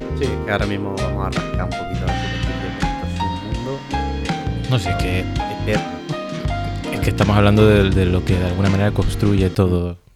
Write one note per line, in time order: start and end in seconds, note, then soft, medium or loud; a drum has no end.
0.00 2.05 C3 medium
0.00 1.67 D#3 medium
0.00 1.67 G#3 medium
0.00 2.05 G#3 medium
0.00 2.05 A#3 medium
0.00 0.23 C4 medium
0.00 1.67 C4 medium
0.00 0.24 F4 medium
0.00 0.26 G4 medium
0.00 2.05 G4 medium
0.00 2.10 A4 medium
0.00 0.27 A#4 loud
0.10 0.41 D#2 medium
0.23 1.35 C4 medium
0.23 1.36 F4 medium
0.23 1.36 G4 medium
0.23 1.37 A#4 loud
0.23 closed hi-hat medium
0.59 kick medium
0.59 closed hi-hat medium
0.97 1.30 C2 medium
0.97 1.13 C4 medium
0.97 1.13 G4 medium
0.97 1.13 A#4 medium
0.97 1.07 D#5 medium
0.97 1.14 D#5 medium
0.97 closed hi-hat medium
1.32 1.73 D#5 medium
1.32 closed hi-hat medium
1.36 finger snap loud
1.36 muted fingered electric bass stroke soft
1.36 snare loud
1.54 1.69 A#1 medium
1.54 kick loud
1.72 2.09 F5 medium
1.72 closed hi-hat medium
1.93 2.06 B1 medium
1.93 snare soft
2.06 2.71 A#1 loud
2.06 4.97 C#3 medium
2.06 4.97 G3 medium
2.06 3.19 G3 medium
2.06 4.97 A#3 medium
2.06 2.14 C4 medium
2.06 3.19 D#4 medium
2.06 4.97 C5 medium
2.06 3.20 C5 medium
2.06 2.84 G5 loud
2.06 kick loud
2.06 crash loud
2.12 3.21 C#4 medium
2.43 2.59 C4 medium
2.43 2.60 F#4 medium
2.43 2.60 B4 medium
2.43 2.60 E5 medium
2.43 kick loud
2.43 ride medium
2.59 2.79 C#4 medium
2.59 2.79 G4 medium
2.59 2.79 C5 medium
2.59 2.79 F5 medium
2.80 3.00 C#4 medium
2.80 3.00 G4 medium
2.80 3.01 C5 medium
2.80 3.01 F5 medium
2.80 3.20 G#5 loud
2.80 finger snap medium
2.80 muted fingered electric bass stroke soft
2.80 snare loud
2.80 ride medium
3.03 3.34 F2 loud
3.16 3.94 A#5 loud
3.16 ride medium
3.36 ride soft
3.52 kick medium
3.52 ride medium
3.89 4.23 C#2 medium
3.89 4.75 G3 medium
3.89 4.74 C#4 medium
3.89 4.06 C#4 medium
3.89 4.75 D#4 medium
3.89 4.06 G4 medium
3.89 3.99 A4 medium
3.89 4.06 C5 medium
3.89 ride medium
3.93 4.06 F5 medium
3.93 4.30 G#5 loud
3.99 4.79 A#4 medium
4.25 ride medium
4.29 4.86 G5 loud
4.29 finger snap loud
4.29 muted fingered electric bass stroke soft
4.29 snare loud
4.47 4.62 A#1 loud
4.47 kick loud
4.64 ride medium
4.84 5.00 G#1 loud
4.84 5.39 F5 medium
4.84 ride soft
4.99 5.32 G1 loud
4.99 9.55 D#3 medium
4.99 7.54 G3 medium
4.99 7.54 B3 medium
4.99 6.11 C#4 medium
4.99 6.12 D#4 medium
4.99 7.54 F4 medium
4.99 6.12 F4 medium
4.99 5.08 A#4 medium
4.99 kick loud
4.99 ride medium
5.09 6.16 B3 medium
5.36 5.72 B3 medium
5.36 5.72 F4 medium
5.36 5.76 G#5 loud
5.36 kick medium
5.36 ride medium
5.40 5.72 A#4 medium
5.40 5.73 D#5 medium
5.59 5.73 G1 loud
5.73 5.96 B3 medium
5.73 5.96 F4 medium
5.73 5.97 A#4 medium
5.73 6.12 G5 medium
5.73 finger snap loud
5.73 snare loud
5.73 ride medium
5.77 5.97 D#5 medium
6.09 6.49 D#5 medium
6.09 ride medium
6.29 snare soft
6.29 ride soft
6.45 6.78 G1 loud
6.45 kick medium
6.45 ride medium
6.50 7.54 F5 medium
6.82 6.98 B3 medium
6.82 7.56 C#4 medium
6.82 7.55 D#4 medium
6.82 7.57 F4 medium
6.82 6.99 F4 medium
6.82 7.57 A#4 medium
6.82 6.99 A#4 medium
6.82 ride medium
6.86 6.99 D#5 medium
7.02 7.18 A#1 medium
7.02 kick medium
7.18 7.52 C#2 loud
7.18 ride medium
7.22 finger snap loud
7.22 snare loud
7.55 8.52 C2 loud
7.55 8.74 A#3 medium
7.55 9.55 A#3 medium
7.55 7.71 A#3 medium
7.55 9.55 C4 medium
7.55 8.74 D#4 medium
7.55 7.71 D#4 medium
7.55 8.75 F4 medium
7.55 7.72 G4 medium
7.55 8.75 G4 loud
7.55 9.55 A#4 medium
7.55 7.72 C5 medium
7.55 ride medium
7.77 kick loud
7.77 snare soft
7.92 kick loud
7.92 ride medium
8.28 8.45 A3 medium
8.28 8.46 D4 medium
8.28 8.46 F#4 medium
8.28 kick medium
8.28 snare soft
8.28 ride medium
8.33 8.46 B4 medium
8.45 8.64 A#3 medium
8.45 8.65 D#4 medium
8.45 8.65 G4 medium
8.45 8.65 C5 medium
8.49 ride soft
8.65 8.85 A#3 medium
8.65 8.85 D#4 medium
8.65 8.86 G4 medium
8.65 8.86 C5 medium
8.65 finger snap medium
8.65 muted fingered electric bass stroke soft
8.65 snare loud
8.65 ride medium
8.88 9.19 G1 loud
9.02 ride medium
9.24 snare soft
9.38 kick medium
9.38 ride medium